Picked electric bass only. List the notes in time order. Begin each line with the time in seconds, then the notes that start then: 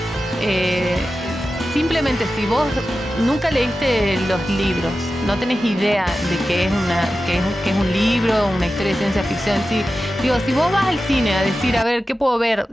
0.00 A1
0.16 A1
0.31 A1
0.47 C2
0.63 A1
0.80 A1
0.96 E1
1.28 E1
1.44 E1
1.60 E1
1.75 E1
1.92 G#1
2.08 A1
2.24 A1
2.41 A1
2.57 A1
2.72 A1
2.88 A1
3.04 C2
3.19 A1
3.35 A1
3.52 G1
3.83 G1
3.99 G1
4.14 G1
4.31 G1
4.47 G1
4.63 E1
4.80 E1
4.95 E1
5.12 E1
5.27 C#2
6.07 D2
6.23 D2
6.38 D2
6.54 F#2
6.70 F1
6.86 F1
7.01 F1
7.17 F1
7.33 G1
7.49 G1
7.65 G1
7.81 A1
7.97 A1
8.12 A1
8.28 A1
8.44 C#2
8.60 D2
8.76 D2
8.92 D2
9.08 D2
9.23 F1
9.39 F1
9.54 F1
9.70 F1
9.87 G1
10.02 G1
10.18 G1
10.34 A1
10.50 A1
10.66 A1
10.82 A1
10.98 A1
11.13 D2
11.29 D2
11.45 D2
11.61 F#2
11.76 F1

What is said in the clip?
eh, simplemente si vos nunca leíste los libros, no tenés idea de qué es, una, qué es, un- qué es un libro, una historia de ciencia ficción, sí, digo, si vos vas al cine a decir, a ver, ¿qué puedo ver?